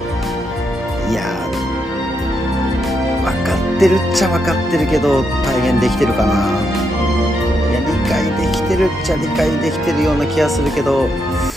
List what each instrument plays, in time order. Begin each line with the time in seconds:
Already playing: viola section F3 F4, french horn section F3 D4, clarinet D4, violin section A#4 D5, cor anglais A#4
0.01 double bass section A#1, cello section A#2, flute A#4, violin section G5
0.25 viola section F3 F4, violin section A#4 D5
0.46 double bass section A#1, cello section A#2, flute D5, violin section F5
0.71 viola section F3 F4, violin section A#4 D5
0.92 double bass section A#1, cello section A#2, flute D5
1.17 viola section F3 F4, violin section A#4 D5
1.38 double bass section C2, cello section C3, french horn section E3 C4, clarinet E4, flute C5, violin section C6
1.62 viola section A#3 E4, violin section G4 C5
1.84 double bass section C2, cello section C3, violin section A#5
2.09 viola section A#3 E4, violin section G4 C5
2.31 double bass section C2, cello section C3, violin section A5
2.55 viola section A#3 E4, violin section G4 C5
2.76 double bass section C2, cello section C3, flute E5, violin section G5
3.00 viola section A#3 E4, violin section G4 C5
3.23 double bass section F1, cello section F2, french horn section F3, viola section A3 F4, clarinet F4, violin section F4 C5 F5, cor anglais C5, flute D5
3.46 viola section A3 F4, violin section F4 C5
3.68 double bass section F1, cello section F2, violin section A#5
3.92 viola section A3 F4, violin section F4 C5
4.13 double bass section F1, cello section F2, flute C5, violin section A5
4.39 viola section A3 F4, violin section F4 C5
4.61 double bass section F1, cello section F2, flute F5
4.84 viola section A3 F4, violin section F4 C5
5.06 cello section C2, double bass section C2, french horn section F3 D#4, clarinet F4, cor anglais D#5, flute D#5, violin section A#5
5.30 viola section C4 F4, clarinet F4, violin section F4 D#5, cor anglais D#5
5.52 cello section C2, double bass section C2, clarinet F4, cor anglais D#5, flute G5, violin section A5
5.74 viola section C4 F4, clarinet F4, violin section F4 D#5, cor anglais D#5
5.98 cello section C2, double bass section C2, clarinet F4, cor anglais D#5, violin section G5
6.20 viola section C4 F4, clarinet F4, violin section F4 D#5, cor anglais D#5
6.44 cello section C2, double bass section C2, clarinet F4, cor anglais D#5, violin section F5
6.68 viola section C4 F4, clarinet F4, violin section F4 D#5, cor anglais D#5
6.90 cello section D2, double bass section D2, viola section A#3 F4, french horn section D4, clarinet F4, violin section A#4 D5 C6, cor anglais D5, flute F5
7.14 viola section A#3 F4, clarinet F4, violin section A#4 D5, cor anglais D5
7.37 double bass section D2, cello section D2, clarinet F4, cor anglais D5, flute D5, violin section A#5
7.61 viola section A#3 F4, clarinet F4, violin section A#4 D5, cor anglais D5
7.83 double bass section G1, cello section G2, french horn section A#3, viola section A#3 D#4, clarinet D#4, violin section A#4 D#5 A5, cor anglais A#4, flute C5
8.07 viola section A#3 D#4, clarinet D#4, cor anglais A#4, violin section A#4 D#5
8.30 double bass section G1, cello section G2, clarinet D#4, cor anglais A#4, flute A#4, violin section G5
8.54 viola section A#3 D#4, clarinet D#4, violin section A#4 D#5, cor anglais A#4
8.77 double bass section F#1, cello section F#2, french horn section D#3, viola section A#3 F#4, clarinet D#4, violin section A#4 D#5 C6, cor anglais A#4, flute D#5
9.24 viola section A#3 F#4, clarinet D#4, violin section A#4 D#5 A#5, cor anglais A#4, flute D5
9.71 double bass section F#1, cello section F#2, french horn section E3, viola section A#3 E4, clarinet E4, cor anglais A#4, violin section A#4 E5 G#5, flute C5
10.18 viola section A#3 E4, clarinet E4, cor anglais A#4, violin section A#4 E5 F#5, flute A#4
10.44 violin section C#5
10.68 double bass section F1, cello section F2, timpani F2, french horn section F3 C4, viola section C4 F4, clarinet F4, violin section F4 C5 A5, flute A4, cor anglais C5
10.79 timpani F2
10.87 timpani F2
10.94 timpani F2
11.03 timpani F2
11.11 timpani F2
11.19 timpani F2, cor anglais D#5
11.26 timpani F2
11.34 timpani F2
11.42 timpani F2